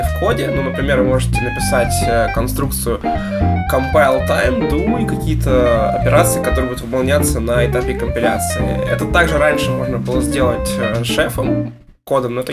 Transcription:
X:1
M:4/4
L:1/8
Q:"Swing" 1/4=232
K:Bbmix
V:1 name="Soprano saxophone"
e2 _d d2 e z2 | z2 a2 g2 f f- | f g z4 z f | e d f _g =g2 f d |
e d c B =A F z2 | z3 e f2 d c- | c e3 z4 | z2 ^G ^F =G B d g |
f e d c ^c z2 c | c3 d z3 _d | c3 e z4 | d z6 z |]
V:2 name="Hollow-body jazz guitar"
z6 z [A,CD] | z6 z [G,_CFA] | z6 z [B,EG] | z2 [B,EG] z4 z |
z3 [F,=A,EG] z [F,A,EG]3 | z2 [A,CD] z4 [F,=A,EG]- | [F,=A,EG]2 z4 z [D,CF=A] | z6 z [F,B,EG] |
z2 [F,B,EG] z2 [=A,^D^G]3 | z [D,CF=A] z4 [E,B,D]2 | [F,B,EG] z4 [=A,^D^G] z2 | [A,CD] z6 z |]
V:3 name="Upright bass" clef=bass
E,,2 _D,,2 F,,2 C,,2 | B,,,2 A,,,2 G,,,2 F,,,2 | G,,,2 A,,,2 C,,2 D,,2 | G,,2 F,,2 E,,2 G,, z |
F,,2 E,, z D,,2 C,,2 | B,,,2 D,,2 C,,2 B,,,2 | F,,2 D,, z E,,2 F,,2 | D,,2 ^C,,2 =C,,2 E,,2 |
F,,2 C,,2 =B,,,2 ^C,,2 | D,, z _C,,2 =C,,2 D,,2 | (3F,, E,, C,, G,,2 =B,, z (3^C, B,, =A,, | B,,, z6 z |]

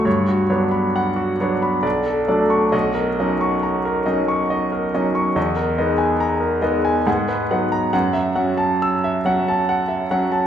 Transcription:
X:1
M:3/4
L:1/16
Q:1/4=69
K:Bm
V:1 name="Grand piano"
c F c b f F c b d A d c' | ^d ^A d c' ^a A d c' d A d c' | ^d ^A d ^g ^a A d g f B f a | f e f a e' e f a f e f a |]
V:2 name="Grand piano"
G,,2 [F,B,D]4 [F,B,D]2 B,,,2 [F,A,D]2 | B,,,2 [F,C^D]4 [F,CD]4 [F,CD]2 | E,,2 [^G,B,^D]4 [G,B,D]2 ^G,,2 [F,B,D]2 | F,,2 [F,C]4 [F,C]4 [F,C]2 |]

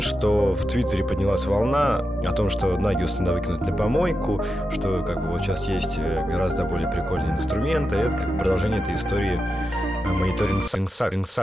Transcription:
X:1
M:4/4
L:1/16
Q:1/4=135
K:Cphr
V:1 name="Supersaw synth"
e2 z c3 z c3 z c2 z =d2 | z =d2 z d2 z g2 z f2 z d2 z | f2 z c3 z e3 z e2 z f2 | z f2 z f2 z g2 z f2 z f2 z |
g2 z e3 z f3 z f2 z g2 | z g2 z g2 z b2 z c'2 z =d'2 z |]
V:2 name="Synth pluck"
e2 z c3 z c3 z c2 z =d2 | z =d2 z d2 z g2 z f2 z d2 z | f2 z c3 z e3 z e2 z f2 | z f2 z f2 z g2 z f2 z f2 z |
g2 z e3 z f3 z f2 z g2 | z g2 z g2 z b2 z c'2 z =d'2 z |]
V:3 name="Synth arpeggio sound"
z16 | z16 | E A E c E e E A E c E e E A E A | G d G g G b G d G g G b G d G d |
E c E e E g E c E e E g E c E c | =D B D =d D f D B D d D f D B D B |]
V:4 name="String section"
[E,G,CG]2 z [E,G,CG]2 [E,G,CG]2 [E,G,CG]2 z [E,G,CG]2 [E,G,CG]2 [E,G,CG]2 | [=D,F,B,F]2 z [D,F,B,F]2 [D,F,B,F]2 [D,F,B,F]2 z [D,F,B,F]2 [D,F,B,F]2 [D,F,B,F]2 | [E,A,CF]2 z [E,A,CF]2 [E,A,CF]2 [E,A,CF]2 z [E,A,CF]2 [E,A,CF]2 [E,A,CF]2 | [D,G,B,G]2 z [D,G,B,G]2 [D,G,B,G]2 [D,G,B,G]2 z [D,G,B,G]2 [D,G,B,G]2 [D,G,B,G]2 |
[E,G,CG]2 z [E,G,CG]2 [E,G,CG]2 [E,G,CG]2 z [E,G,CG]2 [E,G,CG]2 [E,G,CG]2 | [=D,F,B,F]2 z [D,F,B,F]2 [D,F,B,F]2 [D,F,B,F]2 z [D,F,B,F]2 [D,F,B,F]2 [D,F,B,F]2 |]
V:5 name="FM bass" clef=bass
C,,16 | B,,,16 | F,,,16 | G,,,16 |
C,,16 | B,,,16 |]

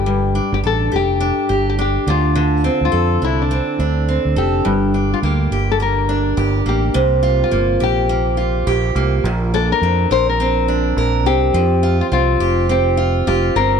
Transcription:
X:1
M:4/4
L:1/16
Q:"Swing 16ths" 1/4=104
K:Gdor
V:1 name="Nylon-string guitar"
G3 G A2 G4- G G G2 F2- | F3 F3 E D6- D G2- | G3 F G3 A B6 G2- | G3 F3 G6 z4 |
z2 A B3 c B6- B G2- | G3 F F4 G4 F2 B2 |]
V:2 name="Steel-string acoustic guitar"
G,,2 D2 A2 G2 D2 G2 D2 D,2 | D,2 C2 A2 D2 C2 D2 C2 A2 | G,,2 D2 B,2 G2 B,2 D2 G2 B,2 | C,2 F2 B,2 G2 B,2 F2 G2 B,2 |
B,,2 D2 C2 B2 C2 D2 B2 C2 | F,2 F2 C2 G2 C2 F2 G2 C2 |]
V:3 name="Fingered electric bass" clef=bass
G,,,3 G,,, A,,,2 F,,,3 z G,,,4 D,,2- | D,,3 D,, F,,2 C,,3 z D,,3 D,, F,,,2 | G,,,4 D,,2 G,,,6 G,,,2 A,,,2 | C,,4 G,,,2 B,,,6 B,,,2 C,,2 |
B,,,4 F,,2 B,,,6 B,,,2 C,,2 | F,,4 C,,2 F,,,6 F,,,2 G,,,2 |]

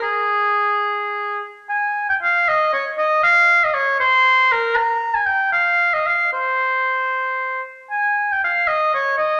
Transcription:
X:1
M:6/8
L:1/16
Q:3/8=77
K:Cphr
V:1 name="Oboe"
A8- A2 z2 | [K:Fm] a3 g f2 e2 d2 e2 | f3 e d2 c4 B2 | b3 a g2 f3 e f2 |
c8- c2 z2 | a3 g f2 e2 d2 e2 |]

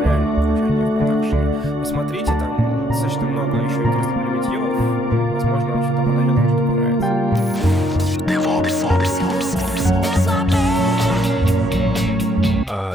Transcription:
X:1
M:4/4
L:1/16
Q:1/4=95
K:Bb
V:1 name="Grand piano"
[c'd']12 z2 a2- | a2 b6 b8- | b4 z8 [Fg]4- | [Fg]8 [^A^a]6 ^f2- |
^f6 [^A^a]8- [Aa]2 |]
V:2 name="Ambient pad"
[A,D^Fd]16 | [_D,B,FB]16- | [_D,B,FB]16 | [^F,^C^c]16- |
[^F,^C^c]16 |]
V:3 name="French horn section"
A,12 z4 | _D4 D4 C8 | B,6 C2 B,4 G,4 | E4 E4 ^C4 A,3 ^A, |
^C12- C2 z2 |]
V:4 name="Analog synth bass" clef=bass
D,,2 D,,2 D,2 D,2 D,,2 D,2 D,2 D,,2 | B,,2 B,,2 B,2 B,2 B,,2 B,2 B,2 B,,2 | B,,2 B,,2 B,2 B,2 B,,2 B,2 B,2 B,,2 | ^F,,2 F,,2 ^F,2 F,2 F,,2 F,2 F,2 F,,2 |
^F,,2 F,,2 ^F,2 F,2 F,,2 F,2 F,2 F,,2 |]
V:5 name="Cello section" clef=bass
D,2 z4 D,2 D,2 z4 D,2 | B,,2 z4 B,,2 B,,2 z4 B,,2 | B,,2 z4 B,,2 B,,2 z4 B,,2 | ^F,,2 z4 F,,2 F,,2 z4 F,,2 |
^F,,2 z2 ^A,,4 A,,4 =A,,4 |]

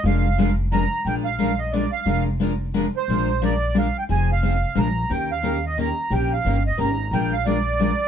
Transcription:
X:1
M:3/4
L:1/16
Q:"Swing" 1/4=178
K:Bbmix
V:1 name="Accordion"
f6 z2 b4 | g2 f4 e2 d2 f2- | f2 z8 c2- | c4 d4 f2 g2 |
a2 f6 b4 | g2 f4 e2 b4 | g2 f4 e2 b4 | g2 f2 d8 |]
V:2 name="Steel-string acoustic guitar"
[F,A,DFB]2 z2 [F,A,DFB] z3 [F,A,DFB] z3 | [F,A,DFB]2 z2 [F,A,DFB] z3 [F,A,DFB] z3 | [F,A,DFB]2 z2 [F,A,DFB] z3 [F,A,DFB] z3 | [F,A,DFB]2 z2 [F,A,DFB] z3 [F,A,DFB] z3 |
[F,CEA]2 z2 [F,CEA] z3 [F,A,DFB] z3 | [E,B,_DGB]2 z2 [E,B,DGB] z3 [E,B,DGB] z3 | [E,B,_DGB]2 z2 [E,B,DGB] z3 [E,B,DGB] z3 | [F,A,DFB]2 z2 [F,A,DFB] z3 [F,A,DFB] z3 |]
V:3 name="Upright bass" clef=bass
F,,,12 | B,,,12 | F,,,12 | B,,,12 |
F,,,8 B,,,4 | E,,12 | B,,,4 G,,,4 A,,,4 | B,,,12 |]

